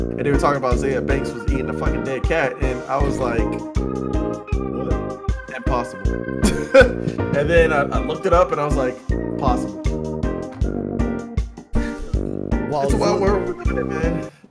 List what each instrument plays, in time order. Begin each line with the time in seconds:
Already playing: tuba A#1
0.33 tuba C2, upright piano D4 F4 A#4, clean electric guitar D4 F4 A#4, kick, closed hi-hat
0.54 upright piano F4 A#4, closed hi-hat
0.71 tuba D2, kick, cross-stick, closed hi-hat
0.91 closed hi-hat
1.09 tuba D2, upright piano D4 F4 A#4, clean electric guitar D4 F4 A#4, tonewheel organ A#4, kick, closed hi-hat
1.29 upright piano F4 A#4, closed hi-hat
1.48 tuba D#2, kick, closed hi-hat
1.86 tuba A#1, upright piano D#4 G4 A#4, clean electric guitar D#4 G4 A#4, kick, closed hi-hat
2.05 tonewheel organ G4, closed hi-hat
2.24 kick, cross-stick, closed hi-hat
2.43 muted clean electric guitar stroke, closed hi-hat
2.62 upright piano D#4 G4 A#4, clean electric guitar D#4 G4 A#4, tonewheel organ F4, kick, open hi-hat
3.00 tuba G#1, tonewheel organ D#4, kick, closed hi-hat
3.21 cross-stick
3.38 tuba A#1, upright piano D#4 G#4 C5, clean electric guitar D#4 G#4 C5, kick, closed hi-hat
3.59 upright piano G#4 C5, closed hi-hat
3.75 tuba C2, tonewheel organ G#4, kick, cross-stick, closed hi-hat
3.95 closed hi-hat
4.13 tuba A#1, clean electric guitar D#4 G#4 C5, upright piano D#4 G#4 C5, kick, closed hi-hat
4.33 upright piano G#4 C5, closed hi-hat
4.48 tonewheel organ G#4
4.52 tuba C2, tonewheel organ G4, kick, closed hi-hat
4.90 tuba G#1, upright piano D#4 G4 C5, clean electric guitar D#4 G4 C5, kick, closed hi-hat
5.10 closed hi-hat
5.28 tonewheel organ C5, kick, cross-stick, closed hi-hat
5.48 muted clean electric guitar stroke, closed hi-hat
5.66 upright piano D#4 G4 C5, clean electric guitar D#4 G4 C5, kick, closed hi-hat
6.05 tuba A#1, kick, closed hi-hat
6.26 tuba C2
6.42 tuba D2, clean electric guitar D4 F4 A#4, upright piano D4 F4 A#4, kick, open hi-hat
6.63 upright piano F4 A#4, closed hi-hat
6.81 tuba A#1, kick, snare
7.07 snare
7.18 tuba A#1, clean electric guitar D4 F4 A#4, upright piano D4 F4 A#4, mid tom
7.33 snare
7.39 upright piano F4 A#4
7.45 floor tom
7.57 tuba C2, kick, closed hi-hat
7.94 tuba G#1, clean electric guitar C4 D#4 G4, upright piano D#4 G4 C5, tonewheel organ G4, kick, closed hi-hat
8.15 closed hi-hat
8.33 kick, cross-stick, closed hi-hat
8.53 muted clean electric guitar stroke, closed hi-hat
8.71 clean electric guitar C4 D#4 G4, upright piano D#4 G4 C5, tonewheel organ F4, kick, open hi-hat
9.09 tuba A#1, tonewheel organ D#4, kick, closed hi-hat
9.47 tuba C2, clean electric guitar C4 D#4 G4, upright piano D#4 G4 C5, kick, open hi-hat
9.68 closed hi-hat
9.84 tuba D#2, kick, cross-stick, closed hi-hat
10.04 closed hi-hat
10.23 tuba F1, clean electric guitar C4 D#4 G4, tonewheel organ C4, upright piano D#4 G4 C5, kick, closed hi-hat
10.42 closed hi-hat
10.61 tuba G1, tonewheel organ A#3, kick, closed hi-hat
10.99 tuba F1, clean electric guitar A#3 D4 G4, upright piano D4 G4 A#4, kick, closed hi-hat
11.19 closed hi-hat
11.37 kick, cross-stick, closed hi-hat
11.57 muted clean electric guitar stroke, closed hi-hat
11.75 clean electric guitar A#3 D4 G4, upright piano D4 G4 A#4, kick, open hi-hat
12.14 tuba G1, kick, closed hi-hat
12.51 tuba G#1, clean electric guitar A#3 D4 G4, upright piano D4 G4 A#4, tonewheel organ D4, kick, closed hi-hat
12.72 closed hi-hat
12.89 tuba A#1, tonewheel organ D4, kick, cross-stick, closed hi-hat
13.08 closed hi-hat
13.27 tuba A#1, clean electric guitar A#3 D4 G4, upright piano D4 G4 A#4, tonewheel organ F4, kick, closed hi-hat
13.47 closed hi-hat
13.65 tuba C2, tonewheel organ G4, kick, closed hi-hat
14.03 tuba G#1, clean electric guitar C4 D#4 G4, upright piano D#4 G4 C5, kick, closed hi-hat
14.23 closed hi-hat